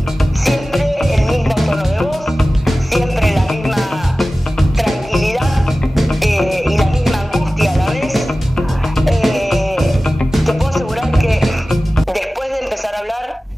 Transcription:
0.07 clean electric guitar D#3, closed hi-hat, claves, shekere
0.20 fingered electric bass F1, clean electric guitar D#3, kick, closed hi-hat, low conga, shekere
0.36 kick, shekere
0.47 clean electric guitar C3, snare, closed hi-hat, high conga, claves, shekere
0.63 muted fingered electric bass stroke, closed hi-hat, shekere
0.74 fingered electric bass G#1, clean electric guitar F3, closed hi-hat, claves, shekere
1.01 fingered electric bass F1, clean electric guitar D#3, open hi-hat, low conga, shekere
1.18 kick, high conga, low conga
1.28 clean electric guitar D#3, closed hi-hat, high conga, claves, shekere
1.46 clean electric guitar C3, high conga
1.57 fingered electric bass D#2, snare, closed hi-hat, high conga, shekere
1.72 clean electric guitar D#3, closed hi-hat, claves, shekere
1.84 fingered electric bass F2, kick, closed hi-hat, shekere
2.00 clean electric guitar F3, high conga
2.12 muted fingered electric bass stroke, closed hi-hat, shekere
2.27 fingered electric bass D#2, clean electric guitar D#3, claves, shekere
2.40 fingered electric bass F1, clean electric guitar D#3, kick, closed hi-hat, low conga, shekere
2.55 kick, shekere
2.67 clean electric guitar C3, snare, closed hi-hat, high conga, claves, shekere
2.83 shekere
2.93 fingered electric bass G#1, clean electric guitar F3, closed hi-hat, claves, shekere
3.10 closed hi-hat
3.22 fingered electric bass F2, clean electric guitar D#3, kick, open hi-hat, low conga, shekere
3.37 kick, snare, high conga, low conga
3.49 clean electric guitar D#3, closed hi-hat, claves, shekere
3.64 clean electric guitar C3, closed hi-hat, high conga
3.76 snare, closed hi-hat, high conga, shekere
3.92 clean electric guitar D#3, claves, shekere
4.02 fingered electric bass F1, kick, closed hi-hat, shekere
4.19 clean electric guitar F3, snare, high conga
4.32 fingered electric bass F1, open hi-hat, shekere
4.46 clean electric guitar D#3, closed hi-hat, claves, shekere
4.58 fingered electric bass F1, clean electric guitar D#3, kick, closed hi-hat, low conga, shekere
4.75 kick, shekere
4.86 clean electric guitar C3, snare, closed hi-hat, high conga, claves, shekere
5.02 muted fingered electric bass stroke, closed hi-hat, shekere
5.13 fingered electric bass G#1, clean electric guitar F3, closed hi-hat, claves, shekere
5.40 fingered electric bass F1, clean electric guitar D#3, open hi-hat, low conga, shekere
5.57 kick, high conga
5.68 clean electric guitar D#3, closed hi-hat, high conga, claves, shekere
5.83 clean electric guitar C3, high conga
5.95 fingered electric bass D#2, snare, closed hi-hat, high conga, shekere
6.10 clean electric guitar D#3, snare, closed hi-hat, claves, shekere
6.24 fingered electric bass F2, kick, closed hi-hat, shekere
6.39 clean electric guitar F3, high conga
6.50 muted fingered electric bass stroke, closed hi-hat, shekere
6.65 fingered electric bass D#2, clean electric guitar D#3, claves, shekere
6.78 fingered electric bass F1, clean electric guitar D#3, kick, closed hi-hat, low conga, shekere
6.94 kick, shekere
7.05 clean electric guitar C3, snare, closed hi-hat, high conga, claves, shekere
7.20 shekere
7.31 fingered electric bass G#1, clean electric guitar F3, closed hi-hat, claves, shekere
7.48 closed hi-hat
7.60 fingered electric bass F2, clean electric guitar D#3, open hi-hat, low conga, shekere
7.75 kick, high conga, low conga
7.87 clean electric guitar D#3, snare, closed hi-hat, high conga, claves, shekere
8.03 clean electric guitar C3, closed hi-hat, high conga
8.14 snare, closed hi-hat, high conga, shekere
8.29 clean electric guitar D#3, claves, shekere
8.41 fingered electric bass F1, kick, closed hi-hat, shekere
8.57 clean electric guitar F3, high conga
8.69 fingered electric bass F1, closed hi-hat, high conga, shekere
8.82 clean electric guitar D#3, closed hi-hat, claves, shekere
8.96 fingered electric bass F1, clean electric guitar D#3, kick, closed hi-hat, low conga, shekere
9.12 kick, snare, shekere
9.22 clean electric guitar C3, snare, closed hi-hat, high conga, claves, shekere
9.39 muted fingered electric bass stroke, closed hi-hat, shekere
9.49 fingered electric bass G#1, clean electric guitar F3, closed hi-hat, claves, shekere
9.78 fingered electric bass F1, clean electric guitar D#3, open hi-hat, low conga, shekere
9.94 kick, high conga, low conga
10.04 clean electric guitar D#3, closed hi-hat, claves, shekere
10.21 clean electric guitar C3
10.33 fingered electric bass D#2, snare, closed hi-hat, high conga, shekere
10.47 clean electric guitar D#3, closed hi-hat, claves, shekere
10.60 fingered electric bass F2, kick, closed hi-hat, shekere
10.75 clean electric guitar F3, high conga
10.87 muted fingered electric bass stroke, closed hi-hat, high conga, shekere
11.02 fingered electric bass D#2, clean electric guitar D#3, claves, shekere
11.13 fingered electric bass F1, clean electric guitar D#3, kick, closed hi-hat, low conga, shekere
11.29 kick, snare, shekere
11.41 clean electric guitar C3, snare, closed hi-hat, high conga, claves, shekere
11.57 shekere
11.68 fingered electric bass G#1, clean electric guitar F3, closed hi-hat, claves, shekere
11.85 closed hi-hat
11.97 fingered electric bass F2, clean electric guitar D#3, kick, open hi-hat, low conga, shekere

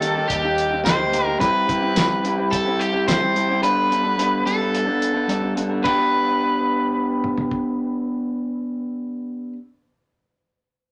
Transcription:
Already playing: fingered electric bass D#3, clean electric guitar G3, overdriven electric guitar A4
0.01 clean electric guitar A#3 D#4 G4, closed hi-hat
0.15 clean electric guitar D#4 G4
0.28 fingered electric bass D#2, overdriven electric guitar G4, kick, closed hi-hat
0.43 clean electric guitar D#4 G4
0.58 closed hi-hat
0.71 clean electric guitar D#4 G4
0.84 fingered electric bass D2, clean electric guitar A#3 D#4 G4, overdriven electric guitar C5, kick, snare, closed hi-hat, tambourine
0.98 clean electric guitar D#4 G4
1.11 clean electric guitar A#3 D#4 G4, closed hi-hat
1.25 clean electric guitar D#4 G4
1.38 clean electric guitar G3 C4 E4 G4, overdriven electric guitar B4, kick, closed hi-hat
1.67 clean electric guitar G3 C4 E4 G4, kick, closed hi-hat
1.80 clean electric guitar C4 E4 G4
1.94 clean electric guitar G3 C4 E4 G4, snare, closed hi-hat, tambourine
2.23 clean electric guitar G3 C4 E4 G4, closed hi-hat
2.37 clean electric guitar C4 E4 G4
2.51 overdriven electric guitar A4, kick, closed hi-hat
2.65 clean electric guitar C4 E4 G4
2.79 overdriven electric guitar G4, closed hi-hat
2.93 clean electric guitar C4 E4 G4
3.07 clean electric guitar G3 C4 E4 G4, overdriven electric guitar C5, kick, snare, closed hi-hat, tambourine
3.21 clean electric guitar C4 E4 G4
3.35 clean electric guitar G3 C4 E4 G4, closed hi-hat
3.49 clean electric guitar C4 E4 G4
3.62 clean electric guitar G3 B3 D4 A4, overdriven electric guitar B4, closed hi-hat
3.90 clean electric guitar G3 B3 D4 A4, closed hi-hat
4.04 clean electric guitar B3 D4 A4
4.17 clean electric guitar G3 B3 D4 A4, closed hi-hat
4.45 clean electric guitar G3 B3 D4 A4, overdriven electric guitar A4, closed hi-hat
4.58 clean electric guitar B3 D4 A4
4.75 closed hi-hat
4.86 clean electric guitar B3 D4 A4
5.02 closed hi-hat
5.14 clean electric guitar B3 D4 A4
5.28 clean electric guitar G3 B3 D4 A4, closed hi-hat
5.41 clean electric guitar B3 D4 A4
5.56 clean electric guitar G3 B3 D4 A4, closed hi-hat
5.69 clean electric guitar B3 D4 A4
5.82 clean electric guitar B3 D4, overdriven electric guitar B4, kick, ride
5.87 clean electric guitar G4
7.24 mid tom
7.38 floor tom
7.51 kick

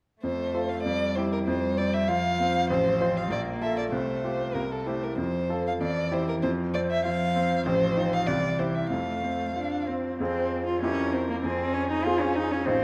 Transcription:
0.22 grand piano F2, cello A3, violin C5
0.54 grand piano F4 A4
0.69 violin F5
0.83 grand piano F2, cello G3, violin D5
1.15 grand piano E4 G4, violin C5
1.32 violin A#4
1.46 grand piano F2, cello G3, violin C5
1.78 grand piano C4, violin D5
1.94 violin E5
2.08 cello F3, grand piano F4, violin F5
2.40 grand piano C4
2.70 grand piano A1, violin C5
3.00 grand piano F4 C5
3.17 violin F5
3.30 grand piano A#1, cello A#3, violin D5
3.62 grand piano F4 A4, violin E5
3.78 violin D5
3.92 grand piano C2, cello A3, violin C5
4.24 grand piano F4 G4
4.54 grand piano C2, cello A#3, violin A#4
4.72 violin A4
4.86 cello A3, grand piano E4 G4, violin C5
5.04 violin A#4
5.17 grand piano F2, cello F3, violin C5
5.49 grand piano F4 A4
5.67 violin F5
5.80 grand piano F2, cello E3, violin D5
6.12 grand piano E4 G4, violin C5
6.29 violin A#4
6.42 grand piano F2, cello F3, violin C5
6.74 grand piano C4, violin D5
6.91 violin E5
7.05 cello F3, grand piano F4, violin F5
7.36 grand piano C4
7.65 grand piano A1, cello F3, violin C5
7.97 grand piano D#4 F4
8.14 violin F5
8.27 grand piano C2, cello E3, violin D5
8.59 grand piano E4 G4, violin C5
8.75 violin E5
8.90 grand piano F2, cello A3, violin F5
9.23 grand piano C4
9.56 cello D4, grand piano F4
9.87 cello C4, grand piano C4
10.19 grand piano F2 C4 F4 G#4, cello C4
10.66 cello F4
10.82 grand piano F2 C4 E4 G4, cello C#4, violin A#4
11.13 cello C4
11.30 cello A#3
11.43 grand piano F2, cello C4, violin G#4
11.73 cello C#4
11.91 cello D#4
12.05 grand piano C4 F4 G#4, cello F4
12.20 cello C#4
12.36 cello D#4
12.52 cello C#4
12.66 grand piano A1 C4 D#4 F4, cello C4, violin C5

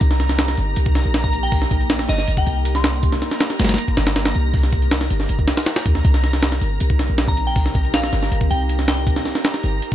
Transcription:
Already playing: ambient pad D#4 G4, synth texture A#5 A#6
0.01 808-style bass C2, ambient pad A#3 A#4, kick, closed hi-hat
0.11 snare
0.20 snare, closed hi-hat
0.29 snare
0.39 snare, closed hi-hat
0.48 snare
0.57 808-style bass G1, closed hi-hat
0.76 808-style bass C2, closed hi-hat
0.86 kick
0.95 snare, closed hi-hat
1.05 808-style bass A#1
1.14 snare, closed hi-hat
1.24 synth bell A#5, kick
1.33 closed hi-hat
1.43 synth bell G5
1.52 kick, open hi-hat
1.62 snare
1.71 kick, closed hi-hat
1.81 closed hi-hat
1.90 snare, closed hi-hat
1.99 snare
2.09 808-style bass G1, synth bell D#5, snare, closed hi-hat
2.18 synth bell D#5, snare
2.27 808-style bass G1, closed hi-hat
2.37 synth bell G5, kick
2.47 808-style bass C2, closed hi-hat
2.65 closed hi-hat
2.75 synth bell C6, snare
2.84 snare, closed hi-hat
3.03 kick, closed hi-hat
3.12 snare
3.22 snare, closed hi-hat
3.31 snare
3.41 snare, closed hi-hat
3.50 snare
3.60 808-style bass G1, snare, closed hi-hat
3.64 snare, closed hi-hat
3.69 snare, closed hi-hat
3.74 snare, closed hi-hat
3.78 closed hi-hat
3.88 kick
3.97 808-style bass G1, snare, closed hi-hat
4.07 snare, closed hi-hat
4.16 snare, closed hi-hat
4.25 snare, closed hi-hat
4.35 808-style bass C2, closed hi-hat
4.54 kick, open hi-hat
4.63 snare
4.72 kick, closed hi-hat
4.82 closed hi-hat
4.91 snare, closed hi-hat
5.01 snare
5.10 808-style bass G1, closed hi-hat
5.20 snare
5.29 808-style bass G1, closed hi-hat
5.39 kick
5.48 snare, closed hi-hat
5.57 snare, closed hi-hat
5.66 snare, closed hi-hat
5.76 snare, closed hi-hat
5.86 808-style bass D#2, kick, closed hi-hat
5.95 snare
6.05 808-style bass C2, ambient pad C4 D#4 G4, synth texture A#5 A#6, kick, closed hi-hat
6.14 snare
6.24 snare, closed hi-hat
6.33 snare
6.43 snare, closed hi-hat
6.52 snare
6.61 808-style bass G1, closed hi-hat
6.80 808-style bass C2, closed hi-hat
6.90 kick
6.99 snare, closed hi-hat
7.10 808-style bass A#1
7.18 snare, closed hi-hat
7.28 synth bell A#5, kick
7.37 closed hi-hat
7.47 synth bell G5
7.56 kick, open hi-hat
7.66 snare
7.75 kick, closed hi-hat
7.85 closed hi-hat
7.94 synth bell F5, snare, closed hi-hat
8.04 snare
8.13 808-style bass G1, snare, closed hi-hat
8.23 snare
8.32 808-style bass G1, closed hi-hat
8.41 kick
8.51 808-style bass C2, synth bell G5, closed hi-hat
8.69 closed hi-hat
8.79 snare
8.88 synth bell G5, snare, closed hi-hat
9.07 kick, closed hi-hat
9.16 snare
9.25 snare, closed hi-hat
9.35 snare
9.45 snare, closed hi-hat
9.54 snare
9.63 808-style bass G1, closed hi-hat
9.82 closed hi-hat

